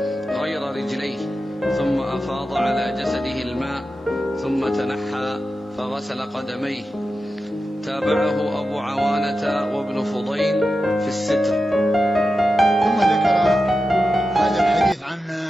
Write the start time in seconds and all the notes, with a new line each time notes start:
Already playing: G#2 G#3 C4 C5 C#5
0.28 C4 D#5
0.75 G#3
1.19 D#3
1.62 C2 C5
2.11 F#3
2.55 G#3 C4 F5
3.04 D#2 D#5
3.56 F3
4.06 G3 C4 A#4
4.62 G#2 G#4
5.21 C4
5.78 G#3
6.36 C4
6.93 G#3
7.51 D#3
8.02 G#2 C5
8.11 A#4
8.16 C5
8.53 D#4
8.98 G#3 F5
9.46 D#4 D#5
9.95 G#3
10.38 D#3 C#5
10.62 A#4
10.84 G#2 C5
11.28 D#4 C#5
11.51 D#5
11.72 G#3 C#5
11.94 F5
12.15 D#4 D#5
12.39 F5
12.59 G#3 G5
12.82 G#5
13.02 D#3 G5
13.25 F5
13.42 C2 D#5
13.68 F#5
13.90 F#3 F5
14.14 F#5
14.36 G#3 D#4 G#5
14.59 F5
14.81 C#2 G5